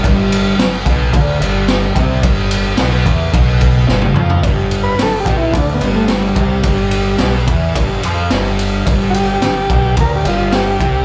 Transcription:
<<
  \new Staff \with { instrumentName = "Transistor combo organ" } { \time 4/4 \key g \mixolydian \tempo 4 = 109 r1 | r1 | \tuplet 3/2 { r4 b'8 a'8 g'8 e'8 d'8 b8 a8 g8 g4~ } | g4~ g16 r2 r8. |
r8 <fis' g'>4. bes'16 g'16 f'8 g'4 | }
  \new Staff \with { instrumentName = "Distorted electric guitar" } { \clef bass \time 4/4 \key g \mixolydian g,4 r8 b,8 d8 g,4 c8 | g,4 b,8 e8 b,4 g,8 f8 | g,4 r8 b,8 d8 g,4 c8 | g,4 b,8 e8 g,8 f8 g,4 |
g,4 r8 b,8 d8 g,4 c8 | }
  \new Staff \with { instrumentName = "Analog synth bass" } { \clef bass \time 4/4 \key g \mixolydian g,,4 g,,8 b,,8 d,8 g,,4 c,8 | g,,4 b,,8 e,8 b,,4 g,,8 f,8 | g,,4 g,,8 b,,8 d,8 g,,4 c,8 | g,,4 b,,8 e,8 g,,8 f,8 g,,4 |
g,,4 g,,8 b,,8 d,8 g,,4 c,8 | }
  \new DrumStaff \with { instrumentName = "Drums" } \drummode { \time 4/4 <bd cymr>8 cymr8 <cymr sn>8 <bd cymr>8 <bd cymr>8 cymr8 <cymr sn>8 <bd cymr>8 | <bd cymr>8 cymr8 <cymr sn>8 <bd cymr>8 <bd cymr>8 <bd cymr>8 sn16 tommh16 toml16 tomfh16 | <bd cymr>8 cymr8 <cymr sn>8 <bd cymr>8 <bd cymr>8 cymr8 <cymr sn>8 <bd cymr>8 | <bd cymr>8 cymr8 <cymr sn>8 <bd cymr>8 <bd cymr>8 cymr8 <cymr sn>8 cymr8 |
<bd cymr>8 cymr8 <cymr sn>8 <bd cymr>8 <bd cymr>8 cymr8 <cymr sn>8 <bd cymr>8 | }
>>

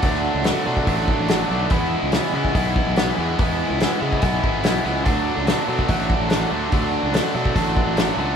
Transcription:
<<
  \new Staff \with { instrumentName = "Overdriven electric guitar" } { \clef bass \time 4/4 \key d \lydian \tempo 4 = 144 <d fis a d'>4 <d fis a d'>8 <d fis a d'>8 <d fis a d'>4 <d fis a d'>8 <d fis a d'>8 | <e gis b e'>4 <e gis b e'>8 <e gis b e'>8 <e gis b e'>4 <e gis b e'>8 <e gis b e'>8 | <e gis b e'>4 <e gis b e'>8 <e gis b e'>8 <e gis b e'>4 <e gis b e'>8 <e gis b e'>8 | <d fis a d'>4 <d fis a d'>8 <d fis a d'>8 <d fis a d'>4 <d fis a d'>8 <d fis a d'>8 |
<d fis a d'>4 <d fis a d'>8 <d fis a d'>8 <d fis a d'>4 <d fis a d'>8 <d fis a d'>8 | }
  \new Staff \with { instrumentName = "Fingered electric bass" } { \clef bass \time 4/4 \key d \lydian d,8. cis,8 r16 b,8 a,,8. a,,8. b,,8 | e,8. cis,8 r16 cis8 b,,8. b,,8. e,8 | e,8. cis,8 r16 cis8 b,,8 gis,,8 b,,8 cis,8 | d,8. cis,8 r16 b,8 a,,8. a,,8. d,8 |
d,8. cis,8 r16 b,8 a,,8. a,,8. cis,8 | }
  \new DrumStaff \with { instrumentName = "Drums" } \drummode { \time 4/4 <hho bd>4 <hho sn>8. bd16 <hho bd>8 bd8 <hho sn>4 | <hho bd>4 <hho sn>8. bd16 <hho bd>8 bd8 <hho sn>4 | <hho bd>4 <hho sn>8. bd16 <hho bd>8 bd8 <hho sn>4 | <hho bd>4 <hho sn>8. bd16 <hho bd>8 bd8 <hho sn>4 |
<hho bd>4 <hho sn>8. bd16 <hho bd>8 bd8 <hho sn>4 | }
>>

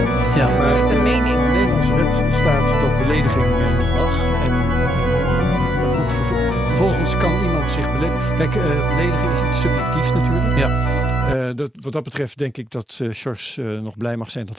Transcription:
<<
  \new Staff \with { instrumentName = "Pipe organ" } { \time 3/4 \key b \minor \tempo 4 = 112 << { r4 \tuplet 3/2 { r8 b''8 r8 } r4 | r4 \tuplet 3/2 { r8 b''8 r8 } r4 | r4 \tuplet 3/2 { r8 b''8 r8 } r4 | cis''8 r8 d''8 r8 e''8 r8 |
r4 \tuplet 3/2 { r8 b''8 r8 } r4 | r4 \tuplet 3/2 { r8 b''8 r8 } r4 | r4 \tuplet 3/2 { r8 b''8 r8 } r4 | } \\ { \tuplet 3/2 { d''8 b'8 fis8 d''8 r8 d''8 b'8 d''8 b'8 } | \tuplet 3/2 { d''8 b'8 d8 d''8 r8 d''8 b'8 d''8 b'8 } | \tuplet 3/2 { cis''8 b'8 b,8 cis''8 r8 cis''8 b'8 cis''8 b'8 } | \tuplet 3/2 { r8 b'8 eis8 r8 b'8 fis8 r8 cis''8 ais8 } |
\tuplet 3/2 { d''8 b'8 fis8 d''8 r8 d''8 b'8 d''8 b'8 } | \tuplet 3/2 { d''8 b'8 fis8 d''8 r8 d''8 b'8 d''8 b'8 } | \tuplet 3/2 { e''8 b'8 b8 e''8 r8 e''8 b'8 e''8 b'8 } | } >> }
  \new Staff \with { instrumentName = "Pipe organ" } { \time 3/4 \key b \minor << { b,16 b16 d'16 b16 r16 b16 d'16 b16 a16 b16 cis'16 b16 | d,16 b16 d'16 b16 r16 b16 d'16 b16 a16 b16 cis'16 b16 | e,16 b16 cis'16 b16 r16 b16 cis'16 b16 a16 b16 cis'16 b16 | eis,16 b16 cis'16 b16 fis,16 b16 r16 b16 ais,16 cis'16 r16 cis'16 |
b,16 d'16 r16 d'16 r16 d'16 r16 d'16 cis'16 d'16 r16 d'16 | b,16 d'16 r16 d'16 r16 d'16 r16 d'16 cis'16 d'16 r16 d'16 | b,2 d'16 r8. | } \\ { b,,2. | d,,2. | e,,2. | eis,,4 fis,,4 ais,,4 |
b,,2. | b,,2. | b,,2. | } >> }
>>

